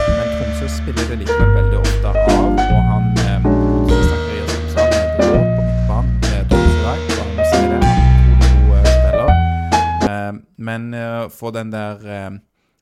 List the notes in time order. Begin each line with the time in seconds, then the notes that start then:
Already playing: D5
0.08 D2, brush sweep
0.96 snare, hi-hat pedal
1.25 A#4, snare
1.39 G1, brush sweep
1.84 snare, hi-hat pedal
2.15 D#5
2.27 G3 A#3 D4 F4 F5, snare, hi-hat pedal
2.57 F#5, snare
2.70 A#1, brush sweep
3.16 snare, hi-hat pedal
3.44 G#3 C#4 D4 F#4
3.89 A#4, kick, ride
4.02 D#2, brush sweep
4.47 snare, hi-hat pedal
4.77 D#5, snare
4.91 snare, hi-hat pedal
5.18 G3 A#3 C4 F4 D5, snare
5.33 A#1 D#5, brush sweep
6.22 snare, hi-hat pedal
6.51 D#2 G3 A#3 C4 F4 A#4, muted upright bass stroke, kick, ride
6.65 D#2, brush sweep
7.09 snare, hi-hat pedal
7.38 D#5
7.52 G3 A#3 C4 F4 F5, snare, hi-hat pedal
7.81 A#1 G5, kick, crash
7.97 B1, brush sweep
8.41 snare, hi-hat pedal
8.84 D#5, snare, hi-hat pedal
9.13 D5, muted upright bass stroke
9.28 E2 F#5, brush sweep
9.71 G#5, snare, hi-hat pedal
10.00 G#3 B3 C#4 F#4, snare